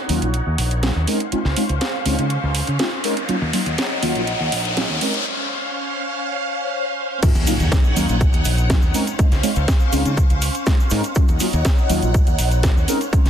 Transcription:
Already playing: D#4 C#5 F#5, riser
0.09 D#2 F#3 A#3 C#4 D#4 F4, open hi-hat
0.22 A#1 F#3 A#3 C#4 D#4 F4, closed hi-hat
0.34 closed hi-hat
0.47 D#2
0.58 A#1, open hi-hat
0.71 closed hi-hat
0.83 F#3 A#3 C#4 D#4 F4, snare, closed hi-hat
0.96 D#2
1.07 G#3 C4 C#4 D#4 A#4 C5 F5, open hi-hat
1.20 closed hi-hat
1.32 G#3 C4 C#4 D#4 F4, muted fingered electric bass stroke, closed hi-hat
1.45 C#2, snare
1.56 G#3 C4 C#4 D#4 F4, open hi-hat
1.69 C#2, closed hi-hat
1.81 snare, closed hi-hat
2.05 C#2 G#3 C4 C#4 D#4 F4, open hi-hat
2.18 C#3 G#3 C4 C#4 D#4 F4, closed hi-hat
2.30 closed hi-hat
2.43 C#2
2.55 open hi-hat
2.67 C#3, closed hi-hat
2.79 G#3 C4 C#4 D#4 F4, snare, closed hi-hat
3.04 G#3 C4 C#4 D#4 A#4, open hi-hat
3.17 closed hi-hat
3.28 F#3 A#3 C#4 D#4 F4 C#5 F#5, muted fingered electric bass stroke, closed hi-hat
3.42 D#2
3.53 F#3 A#3 C#4 D#4 F4, open hi-hat
3.66 D#2, closed hi-hat
3.78 snare, closed hi-hat
4.02 D#2 F#3 A#3 C#4 D#4 F4, open hi-hat
4.15 A#1 F#3 A#3 C#4 F4, closed hi-hat
4.27 closed hi-hat
4.40 D#2
4.52 A#1, open hi-hat
4.65 closed hi-hat
4.76 F#3 A#3 C#4 D#4 F4, snare, closed hi-hat
4.89 D#2
5.01 G#3 C4 C#4 D#4 A#4 C5 F5, open hi-hat
5.14 closed hi-hat
7.22 F#3 A#3 C#4 D#4 F4 C#5 F#5, muted fingered electric bass stroke, kick, closed hi-hat, crash, impact, shaker
7.35 D#2, closed hi-hat, shaker
7.47 F#3 A#3 C#4 D#4 F4, open hi-hat, shaker
7.60 D#2, closed hi-hat, shaker
7.72 kick, snare, closed hi-hat, shaker
7.84 shaker
7.95 D#2 F#3 A#3 C#4 D#4 F4, open hi-hat, shaker
8.08 A#1 F#3 A#3 C#4 D#4 F4, closed hi-hat, shaker
8.21 kick, closed hi-hat, shaker
8.33 D#2, closed hi-hat, shaker
8.45 A#1, open hi-hat, shaker
8.58 closed hi-hat, shaker
8.69 F#3 A#3 C#4 D#4 F4, kick, snare, closed hi-hat, shaker
8.82 D#2, shaker
8.94 G#3 C4 C#4 D#4 A#4 C5 F5, open hi-hat, shaker
9.07 closed hi-hat, shaker
9.18 G#3 C4 C#4 D#4 F4, muted fingered electric bass stroke, kick, closed hi-hat, shaker
9.32 C#2, snare, closed hi-hat, shaker
9.43 G#3 C4 C#4 D#4 F4, open hi-hat, shaker
9.55 C#2, closed hi-hat, shaker
9.68 kick, snare, closed hi-hat, shaker
9.80 shaker
9.92 C#2 G#3 C4 C#4 D#4 F4, open hi-hat, shaker
10.05 C#3 G#3 C4 C#4 D#4 F4, closed hi-hat, shaker
10.17 kick, closed hi-hat, shaker
10.30 C#2, closed hi-hat, shaker
10.42 open hi-hat, shaker
10.54 closed hi-hat, shaker
10.66 G#3 C4 C#4 D#4 F4, kick, snare, closed hi-hat, shaker
10.80 shaker
10.90 G#2 G#3 C4 C#4 D#4 A#4, open hi-hat, shaker
11.04 closed hi-hat, shaker
11.15 F#3 A#3 C#4 D#4 F4 C#5 F#5, muted fingered electric bass stroke, kick, closed hi-hat, shaker
11.28 D#2, closed hi-hat, shaker
11.40 F#3 A#3 C#4 D#4 F4, open hi-hat, shaker
11.53 D#2, closed hi-hat, shaker
11.65 kick, snare, closed hi-hat, shaker
11.78 shaker
11.89 D#2 F#3 A#3 C#4 D#4 F4, open hi-hat, shaker
12.02 A#1 F#3 A#3 C#4 D#4 F4, closed hi-hat, shaker
12.14 kick, closed hi-hat, shaker
12.27 D#2, closed hi-hat, shaker
12.38 A#1, open hi-hat, shaker
12.51 closed hi-hat, shaker
12.63 F#3 A#3 C#4 D#4 F4, kick, snare, closed hi-hat, shaker
12.76 D#2, shaker
12.87 G#3 C4 C#4 D#4 A#4 C5 F5, open hi-hat, shaker
13.01 closed hi-hat, shaker
13.12 G#3 C4 C#4 D#4 F4, muted fingered electric bass stroke, kick, closed hi-hat, shaker
13.25 C#2, snare, closed hi-hat, shaker

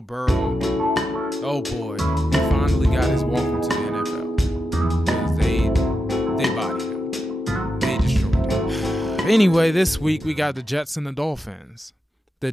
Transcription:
0.27 B1 C#4 E4 F#4 A4, kick, closed hi-hat, muted conga
0.46 muted clean electric guitar stroke
0.61 C#4 E4 F#4 A4, muted clean electric guitar stroke, closed hi-hat, muted conga
0.80 C#4 E4 A4, muted fingered electric bass stroke
0.96 cross-stick, closed hi-hat, high conga
1.14 C#4 E4 A4
1.31 muted clean electric guitar stroke, closed hi-hat
1.49 muted clean electric guitar stroke
1.65 muted clean electric guitar stroke, closed hi-hat
1.82 muted clean electric guitar stroke
1.99 D#2 C#4 E4 B4, closed hi-hat, muted conga
2.16 muted clean electric guitar stroke, closed hi-hat
2.32 D2 F3 C4 E4 F4 A4, cross-stick, closed hi-hat, high conga
2.50 E2, kick, high conga
2.68 D2, muted clean electric guitar stroke, kick, closed hi-hat, high conga
2.85 F3 C4 E4, kick, cross-stick
3.00 C#2 E3 B3 D#4 E4 G#4, closed hi-hat, muted conga
3.19 muted clean electric guitar stroke
3.34 B3 D#4 E4 G#4, muted clean electric guitar stroke, closed hi-hat, muted conga
3.53 E3 B3 D#4, muted fingered electric bass stroke
3.70 muted clean electric guitar stroke, cross-stick, closed hi-hat, high conga
3.87 E3 B3 D#4
4.04 muted clean electric guitar stroke, closed hi-hat
4.21 muted clean electric guitar stroke
4.38 muted clean electric guitar stroke, kick, closed hi-hat
4.55 muted clean electric guitar stroke
4.72 E2 E3 B3 E4, closed hi-hat, muted conga, low conga
4.90 muted clean electric guitar stroke, closed hi-hat
5.07 E3 B3 D#4, cross-stick, closed hi-hat, high conga
5.25 D#2, high conga
5.40 G#1 C4 E4 F#4 A4, muted clean electric guitar stroke, kick, closed hi-hat, high conga
5.59 F#3 C4 E4, kick
5.75 F#3 C4 E4, kick, closed hi-hat, muted conga
5.93 muted clean electric guitar stroke
6.09 C4 E4 F#4 A4, muted clean electric guitar stroke, closed hi-hat, muted conga
6.26 F#3 C4 E4, muted fingered electric bass stroke
6.43 muted clean electric guitar stroke, cross-stick, closed hi-hat, high conga
6.60 F#3 C4 E4, closed hi-hat
6.78 muted clean electric guitar stroke, closed hi-hat
6.95 muted clean electric guitar stroke
7.13 muted clean electric guitar stroke, closed hi-hat, muted conga
7.30 muted clean electric guitar stroke
7.46 G#1 F#3 C4 F#4, closed hi-hat, muted conga
7.64 muted clean electric guitar stroke
7.81 F#3 C4 E4, cross-stick, closed hi-hat, high conga
7.99 C2, kick, high conga
8.16 A1, muted clean electric guitar stroke, kick, closed hi-hat, high conga
8.33 F#3 C4 E4, kick
8.49 G#1 F#3 C4 E4 F#4 A4, closed hi-hat, muted conga
8.67 muted clean electric guitar stroke
8.83 C4 E4 F#4 A4, muted clean electric guitar stroke, closed hi-hat, muted conga
9.01 F#3 C4 E4, muted fingered electric bass stroke
9.18 cross-stick, closed hi-hat, high conga
9.35 F#3 C4 E4, closed hi-hat
9.52 muted clean electric guitar stroke, closed hi-hat, low conga
9.70 muted clean electric guitar stroke
9.87 muted clean electric guitar stroke, kick, closed hi-hat
10.05 G#2, muted clean electric guitar stroke
10.20 E2 F#3 C4 F#4, closed hi-hat, muted conga, low conga
10.39 F#2, muted clean electric guitar stroke
10.55 F#3 C4 E4, cross-stick, closed hi-hat, high conga
10.72 C#2, high conga
10.89 A#1, muted clean electric guitar stroke, open hi-hat, high conga
11.07 A1 F#3 C4 E4, kick

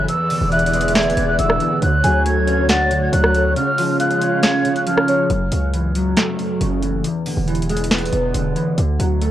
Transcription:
0.08 E2 E3 B3 G#4 D5 E6, closed hi-hat
0.30 D3, open hi-hat
0.41 E1
0.51 E3 E5 F#6, closed hi-hat
0.59 closed hi-hat
0.66 closed hi-hat
0.73 G#3, closed hi-hat
0.81 closed hi-hat
0.88 closed hi-hat
0.95 B3 G#6, snare
1.03 closed hi-hat
1.10 closed hi-hat
1.17 E1 E2, closed hi-hat
1.28 F#6
1.39 E1 D3 E6, closed hi-hat
1.50 cross-stick
1.60 E3, closed hi-hat
1.82 D2 D3 A3 F#4 C#5 F#6, closed hi-hat
2.04 D2 F#3 G#5, closed hi-hat
2.26 A3 G#6, closed hi-hat
2.47 C#4, closed hi-hat
2.69 F#5 A6, snare, closed hi-hat
2.91 D3, closed hi-hat
3.02 G#6
3.13 D2 F#3 F#6, closed hi-hat
3.24 cross-stick
3.34 A3, closed hi-hat
3.56 C#3 G#3 F4 F6, closed hi-hat
3.78 F3, open hi-hat
4.00 G#3 F5 F#6, closed hi-hat
4.11 closed hi-hat
4.21 C#4, closed hi-hat
4.43 C#5 G#6, snare, closed hi-hat
4.64 C#3, closed hi-hat
4.76 F#6, closed hi-hat
4.86 F3 F6, closed hi-hat
4.98 cross-stick
5.08 G#3 C#5, closed hi-hat
5.30 F#1 F#2, closed hi-hat
5.52 C#2 C#3, closed hi-hat
5.74 E3, closed hi-hat
5.95 F#3, closed hi-hat
6.17 A3, snare, closed hi-hat
6.39 F#2, closed hi-hat
6.61 F#1 C#3, closed hi-hat
6.81 E3, closed hi-hat
7.04 E2, closed hi-hat
7.26 D3, open hi-hat
7.37 E1
7.47 E3, closed hi-hat
7.55 closed hi-hat
7.62 closed hi-hat
7.69 G#3, closed hi-hat
7.76 closed hi-hat
7.84 closed hi-hat
7.91 B3, snare, closed hi-hat
7.98 closed hi-hat
8.05 closed hi-hat
8.13 E1 E2, closed hi-hat
8.34 E1 D3, closed hi-hat
8.56 E3, closed hi-hat
8.78 D2 D3, closed hi-hat
9.00 D2 F#3, closed hi-hat
9.22 A3, closed hi-hat

